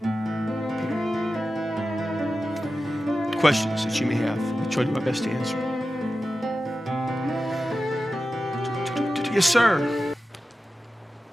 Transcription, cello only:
0, 0, Header, 1, 2, 480
1, 0, Start_track
1, 0, Key_signature, 0, "minor"
1, 0, Tempo, 867052
1, 19, Time_signature, 4, 2, 24, 8
1, 2419, Tempo, 831025
1, 5750, End_track
2, 0, Start_track
2, 0, Title_t, "Cello"
2, 0, Program_c, 0, 42
2, 11, Note_on_c, 0, 57, 49
2, 268, Note_on_c, 0, 60, 55
2, 276, Note_off_c, 0, 57, 0
2, 508, Note_on_c, 0, 65, 65
2, 516, Note_off_c, 0, 60, 0
2, 749, Note_on_c, 0, 64, 52
2, 758, Note_off_c, 0, 65, 0
2, 1462, Note_on_c, 0, 62, 56
2, 1470, Note_off_c, 0, 64, 0
2, 1705, Note_on_c, 0, 65, 58
2, 1714, Note_off_c, 0, 62, 0
2, 1945, Note_on_c, 0, 64, 55
2, 1953, Note_off_c, 0, 65, 0
2, 2180, Note_on_c, 0, 62, 59
2, 2188, Note_off_c, 0, 64, 0
2, 2420, Note_off_c, 0, 62, 0
2, 2426, Note_on_c, 0, 60, 54
2, 2668, Note_on_c, 0, 62, 51
2, 2677, Note_off_c, 0, 60, 0
2, 2903, Note_on_c, 0, 60, 62
2, 2912, Note_off_c, 0, 62, 0
2, 3615, Note_off_c, 0, 60, 0
2, 3863, Note_on_c, 0, 60, 57
2, 4105, Note_on_c, 0, 64, 59
2, 4114, Note_off_c, 0, 60, 0
2, 4349, Note_on_c, 0, 69, 69
2, 4358, Note_off_c, 0, 64, 0
2, 4588, Note_on_c, 0, 67, 56
2, 4597, Note_off_c, 0, 69, 0
2, 5301, Note_on_c, 0, 65, 63
2, 5310, Note_off_c, 0, 67, 0
2, 5543, Note_on_c, 0, 69, 66
2, 5552, Note_off_c, 0, 65, 0
2, 5750, Note_off_c, 0, 69, 0
2, 5750, End_track
0, 0, End_of_file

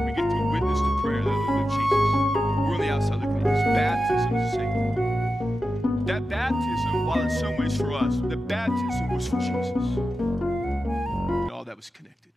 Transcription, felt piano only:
0, 0, Header, 1, 2, 480
1, 0, Start_track
1, 0, Tempo, 436047
1, 1629, Time_signature, 5, 2, 24, 8
1, 12645, End_track
2, 0, Start_track
2, 0, Title_t, "Felt piano"
2, 0, Program_c, 0, 0
2, 192, Note_on_c, 0, 65, 82
2, 334, Note_off_c, 0, 65, 0
2, 427, Note_on_c, 0, 58, 66
2, 571, Note_off_c, 0, 58, 0
2, 670, Note_on_c, 0, 66, 77
2, 957, Note_off_c, 0, 66, 0
2, 1142, Note_on_c, 0, 58, 80
2, 1288, Note_off_c, 0, 58, 0
2, 1386, Note_on_c, 0, 68, 72
2, 1531, Note_off_c, 0, 68, 0
2, 1628, Note_on_c, 0, 61, 83
2, 1915, Note_off_c, 0, 61, 0
2, 2107, Note_on_c, 0, 68, 84
2, 2252, Note_off_c, 0, 68, 0
2, 2348, Note_on_c, 0, 61, 73
2, 2492, Note_off_c, 0, 61, 0
2, 2590, Note_on_c, 0, 68, 82
2, 2734, Note_off_c, 0, 68, 0
2, 2835, Note_on_c, 0, 61, 67
2, 2977, Note_off_c, 0, 61, 0
2, 3071, Note_on_c, 0, 68, 82
2, 3358, Note_off_c, 0, 68, 0
2, 3549, Note_on_c, 0, 61, 75
2, 3693, Note_off_c, 0, 61, 0
2, 3799, Note_on_c, 0, 68, 77
2, 3940, Note_off_c, 0, 68, 0
2, 4028, Note_on_c, 0, 58, 85
2, 4316, Note_off_c, 0, 58, 0
2, 4507, Note_on_c, 0, 66, 88
2, 4652, Note_off_c, 0, 66, 0
2, 4744, Note_on_c, 0, 58, 72
2, 4890, Note_off_c, 0, 58, 0
2, 4982, Note_on_c, 0, 66, 77
2, 5128, Note_off_c, 0, 66, 0
2, 5225, Note_on_c, 0, 58, 68
2, 5371, Note_off_c, 0, 58, 0
2, 5464, Note_on_c, 0, 66, 76
2, 5753, Note_off_c, 0, 66, 0
2, 5948, Note_on_c, 0, 58, 71
2, 6093, Note_off_c, 0, 58, 0
2, 6186, Note_on_c, 0, 68, 70
2, 6331, Note_off_c, 0, 68, 0
2, 6428, Note_on_c, 0, 59, 79
2, 6572, Note_off_c, 0, 59, 0
2, 6671, Note_on_c, 0, 66, 59
2, 6958, Note_off_c, 0, 66, 0
2, 7153, Note_on_c, 0, 59, 62
2, 7439, Note_off_c, 0, 59, 0
2, 7631, Note_on_c, 0, 66, 69
2, 7774, Note_off_c, 0, 66, 0
2, 7868, Note_on_c, 0, 59, 72
2, 8012, Note_off_c, 0, 59, 0
2, 8103, Note_on_c, 0, 71, 56
2, 8249, Note_off_c, 0, 71, 0
2, 8347, Note_on_c, 0, 59, 68
2, 8491, Note_off_c, 0, 59, 0
2, 8582, Note_on_c, 0, 68, 71
2, 8728, Note_off_c, 0, 68, 0
2, 8815, Note_on_c, 0, 59, 77
2, 8962, Note_off_c, 0, 59, 0
2, 9063, Note_on_c, 0, 66, 62
2, 9351, Note_off_c, 0, 66, 0
2, 9545, Note_on_c, 0, 59, 65
2, 9832, Note_off_c, 0, 59, 0
2, 10025, Note_on_c, 0, 66, 62
2, 10169, Note_off_c, 0, 66, 0
2, 10263, Note_on_c, 0, 59, 72
2, 10408, Note_off_c, 0, 59, 0
2, 10500, Note_on_c, 0, 71, 68
2, 10645, Note_off_c, 0, 71, 0
2, 10736, Note_on_c, 0, 59, 75
2, 10882, Note_off_c, 0, 59, 0
2, 10975, Note_on_c, 0, 68, 64
2, 11121, Note_off_c, 0, 68, 0
2, 11219, Note_on_c, 0, 58, 81
2, 11364, Note_off_c, 0, 58, 0
2, 11458, Note_on_c, 0, 65, 68
2, 11746, Note_off_c, 0, 65, 0
2, 11940, Note_on_c, 0, 58, 66
2, 12227, Note_off_c, 0, 58, 0
2, 12422, Note_on_c, 0, 65, 65
2, 12565, Note_off_c, 0, 65, 0
2, 12645, End_track
0, 0, End_of_file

